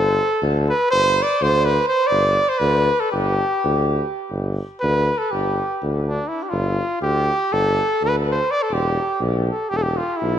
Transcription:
Already playing: tuba G1, cornet A4
0.42 tuba D2
0.69 cornet B4
0.91 tuba G1, cornet C5
1.22 cornet D5
1.42 tuba D2, cornet C5
1.65 cornet B4
1.88 cornet C5
2.07 tuba G1, cornet D5
2.49 cornet C5
2.58 tuba D2, cornet B4
3.00 cornet A4
3.12 tuba G1, cornet G4
3.64 tuba D2
4.31 tuba G1
4.80 tuba D2, cornet B4
5.18 cornet A4
5.31 tuba G1, cornet G4
5.83 tuba D2
6.07 cornet D4
6.28 cornet E4
6.43 cornet G4
6.49 tuba G1, cornet F4
7.02 tuba D2, cornet G4
7.52 tuba G1, cornet A4
8.02 tuba D2, cornet B4
8.31 cornet C5
8.51 cornet D5
8.62 cornet A4
8.70 tuba E1, cornet G4
9.21 tuba B1
9.50 cornet A4
9.70 tuba E1, cornet G4
9.77 cornet A4
9.82 cornet G4
9.97 cornet F4
10.17 cornet E4
10.22 tuba B1

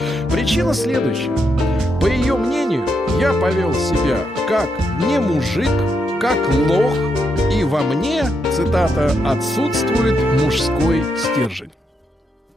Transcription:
Already playing: upright bass D2, nylon-string guitar D3 D4 F4 A#4
0.08 cross-stick, closed hi-hat
0.29 nylon-string guitar G3 C4 E4, kick, closed hi-hat, shaker
0.50 upright bass A1, nylon-string guitar A2, kick, closed hi-hat, shaker
0.57 alto flute C5
0.73 alto flute A#4, closed hi-hat, shaker
0.94 nylon-string guitar G3 C4 E4, cross-stick, closed hi-hat
0.99 alto flute A4
1.15 alto flute E4, closed hi-hat, shaker
1.36 upright bass C2, nylon-string guitar A2, kick, closed hi-hat, shaker
1.58 nylon-string guitar C4 D#4 A4, cross-stick, closed hi-hat, shaker
1.79 upright bass F1, closed hi-hat, shaker
2.01 nylon-string guitar D4 A4 C5, kick, closed hi-hat, shaker
2.21 upright bass A#1, nylon-string guitar A#3, flute section A4, kick, cross-stick, closed hi-hat, shaker
2.25 alto flute F4
2.43 closed hi-hat, shaker
2.65 closed hi-hat
2.86 nylon-string guitar D4 A4 C5, alto flute G4, kick, closed hi-hat, shaker
3.07 upright bass F2, nylon-string guitar F3, kick, cross-stick, closed hi-hat, shaker
3.12 alto flute A4
3.29 nylon-string guitar D4 A4 C5, closed hi-hat, shaker
3.50 cross-stick, closed hi-hat
3.55 alto flute G4
3.71 nylon-string guitar D4 A4 C5, alto flute F4, kick, closed hi-hat, shaker
3.93 upright bass A#1, nylon-string guitar A#3 D4 A4 C5, kick, closed hi-hat, shaker
4.14 closed hi-hat, shaker
4.35 nylon-string guitar D4 A4 C5, cross-stick, closed hi-hat, shaker
4.57 kick, closed hi-hat, shaker
4.79 upright bass F2, nylon-string guitar F3, kick, closed hi-hat, shaker
5.00 nylon-string guitar D4 A4 C5, cross-stick, closed hi-hat, shaker
5.22 closed hi-hat
5.43 kick, closed hi-hat, shaker
5.64 upright bass G1, nylon-string guitar G3 D4 F4 A#4, alto flute F4, flute section A#4, kick, cross-stick, closed hi-hat, shaker
5.86 closed hi-hat, shaker
6.08 closed hi-hat
6.29 nylon-string guitar D4 F4 A#4, alto flute G4, kick, closed hi-hat, shaker
6.50 upright bass D2, nylon-string guitar D3, alto flute A4, kick, cross-stick, closed hi-hat, shaker
6.72 nylon-string guitar D4 F4, closed hi-hat, shaker
6.93 cross-stick, closed hi-hat
7.15 nylon-string guitar D4 F4 A#4, alto flute G4, kick, closed hi-hat, shaker
7.36 upright bass G1, nylon-string guitar G3 D4 F4 A#4, kick, closed hi-hat, shaker
7.58 closed hi-hat, shaker
7.79 nylon-string guitar D4 F4 A#4, cross-stick, closed hi-hat
8.01 kick, closed hi-hat, shaker
8.22 upright bass D2, nylon-string guitar D3, kick, closed hi-hat, shaker
8.44 nylon-string guitar C#4 G4 A#4, cross-stick, closed hi-hat, shaker
8.65 upright bass E1, flute section G4, closed hi-hat
8.86 nylon-string guitar G3 C4, kick, closed hi-hat, shaker
9.08 upright bass A1, nylon-string guitar A2, alto flute F4, flute section A4, kick, cross-stick, closed hi-hat, shaker
9.30 closed hi-hat, shaker
9.52 closed hi-hat
9.73 nylon-string guitar G3 C4 E4, alto flute G4, kick, closed hi-hat, shaker
9.94 upright bass C2, nylon-string guitar A2, alto flute A4, kick, cross-stick, closed hi-hat, shaker
10.16 nylon-string guitar G3 C4 E4, closed hi-hat, shaker
10.37 cross-stick, closed hi-hat, shaker
10.58 nylon-string guitar D4 C5, alto flute F4, kick, closed hi-hat, shaker
10.80 upright bass A#1, nylon-string guitar A#3, flute section A#4, kick, closed hi-hat, shaker
11.02 closed hi-hat, shaker
11.23 nylon-string guitar D4 C5, cross-stick, closed hi-hat, shaker

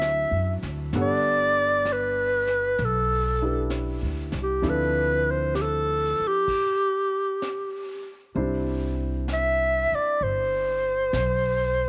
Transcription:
Already playing: upright bass D2, grand piano F#3 C4 D4 E4 A4, clarinet E5
0.01 brush sweep, snare, hi-hat pedal
0.31 upright bass F#2
0.62 upright bass D2, snare
0.93 upright bass G1, grand piano G3 B3 D4 A4 F#5, brush sweep, snare
1.01 clarinet D5
1.85 brush sweep, snare, hi-hat pedal
1.92 clarinet B4
2.47 snare
2.78 upright bass B1, brush sweep, snare
2.84 clarinet A4
3.42 grand piano D4 E4 G4 B4
3.70 brush sweep, snare, hi-hat pedal
4.02 upright bass D2
4.32 upright bass C2, snare
4.43 clarinet G4
4.62 upright bass D2, grand piano F3 C4 D4 E4 A4, brush sweep, snare
4.69 clarinet B4
5.31 clarinet C5
5.55 clarinet G4, brush sweep, snare, hi-hat pedal
5.61 clarinet A4
6.20 muted upright bass stroke
6.27 clarinet G4
6.48 brush sweep, kick, crash
7.42 brush sweep, snare, hi-hat pedal
8.35 upright bass C2, grand piano G3 C4 D4 E4 C5, brush sweep
9.28 brush sweep, snare, hi-hat pedal
9.33 clarinet E5
9.92 clarinet D5, muted upright bass stroke
10.21 upright bass G1, clarinet C5, brush sweep
11.13 upright bass B1, brush sweep, snare, hi-hat pedal

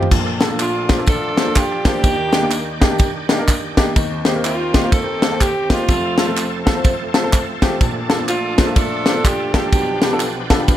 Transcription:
0.03 floor tom
0.11 upright piano A#1 A#2, tonewheel organ F3 D4 A4, kick, crash, tambourine
0.40 upright piano A#3 D4 F4 A4, snare, ride, tambourine
0.50 upright piano A#3 D4 F4 A4
0.59 saxophone section A3 D4 F4, clap, ride, tambourine
0.89 upright piano A#3 D4 F4 C5, kick, snare, ride, tambourine
0.98 upright piano A#3 D4 F4 A4
1.06 saxophone section D4 F4 A4, kick, ride, tambourine
1.37 upright piano A#3 D4 F4 C5, snare, ride, tambourine
1.47 upright piano A#3 D4 F4 A4
1.56 saxophone section G4, kick, clap, ride, tambourine
1.85 upright piano A#3 D4 F4 C5, saxophone section A#3 D4 G4, kick, snare, ride, tambourine
2.04 upright piano D#2 D#3, tonewheel organ D#3 D4 G4, kick, ride, tambourine
2.32 upright piano A#3 D4 D#4 G4, snare, ride, tambourine
2.42 upright piano A#3 D4 D#4 G4
2.51 clap, ride, tambourine
2.81 upright piano A#3 D4 D#4 G4, kick, snare, ride, tambourine
2.90 upright piano A#3 D4 D#4 G4
2.98 kick, ride, tambourine
3.29 upright piano A#3 D4 D#4 G4, snare, ride, tambourine
3.38 upright piano A#3 D4 D#4 A#4
3.48 kick, clap, ride, tambourine
3.77 upright piano A#3 D4 D#4 G4, kick, snare, ride, tambourine
3.96 upright piano D#2 D#3, tonewheel organ C4, kick, ride, tambourine
4.25 upright piano A#3 C4 D#4 G4, snare, ride, tambourine
4.35 upright piano A#3 C4 D#4 A#4
4.44 saxophone section A#3 C4 F4, clap, ride, tambourine
4.74 upright piano A#3 C4 D#4 G4, kick, snare, ride, tambourine
4.83 upright piano A#3 C4 D#4 F4
4.92 saxophone section C4 A4, kick, ride, tambourine
5.22 upright piano A#3 C4 D#4 A4, snare, ride, tambourine
5.31 upright piano A#3 C4 D#4 A4
5.41 saxophone section G4, kick, clap, ride, tambourine
5.70 saxophone section A3 C4 F4, upright piano A#3 C4 D#4 G4, kick, snare, ride, tambourine
5.88 upright piano F1 F2, tonewheel organ F3 A3 C4 A4, kick, ride, tambourine
6.17 upright piano A3 C4 F4 A4, snare, ride, tambourine
6.27 upright piano A3 C4 F4 A4
6.36 clap, ride, tambourine
6.65 upright piano A3 C4 F4 A4, kick, snare, ride, tambourine
6.75 upright piano A3 C4 F4 C5
6.84 kick, ride, tambourine
7.14 upright piano A3 C4 F4 A4, snare, ride, tambourine
7.23 upright piano A3 C4 F4 A4
7.33 kick, clap, ride, tambourine
7.62 upright piano A3 C4 F4 G4, kick, snare, ride, tambourine
7.80 upright piano A#1 A#2, tonewheel organ F3 A3 D4, kick, ride, tambourine
8.09 upright piano A#3 D4 F4 A4, snare, ride, tambourine
8.19 upright piano A#3 D4 F4 C5
8.28 saxophone section A3 D4 F4, clap, ride, tambourine
8.57 upright piano A#3 D4 F4 C5, kick, snare, ride, tambourine
8.66 upright piano A#3 D4 F4 A4
8.76 saxophone section D4 F4 A4, kick, ride, tambourine
9.06 upright piano A#3 D4 F4 C5, snare, ride, tambourine
9.15 upright piano A#3 D4 F4 A4
9.25 saxophone section G4, kick, clap, ride, tambourine
9.54 upright piano A#3 D4 F4 A4, saxophone section D4 G4, kick, snare, ride, tambourine
9.72 upright piano B1 B2, tonewheel organ B2 F3 B3 G4, kick, ride, tambourine
10.02 upright piano B3 D4 F4 G4, snare, ride, tambourine
10.12 upright piano B3 D4 F4 A4
10.20 clap, ride, tambourine
10.50 upright piano B3 D4 F4 A4, kick, snare, ride, tambourine
10.59 upright piano B3 D4 F4 G4
10.68 kick, ride, tambourine

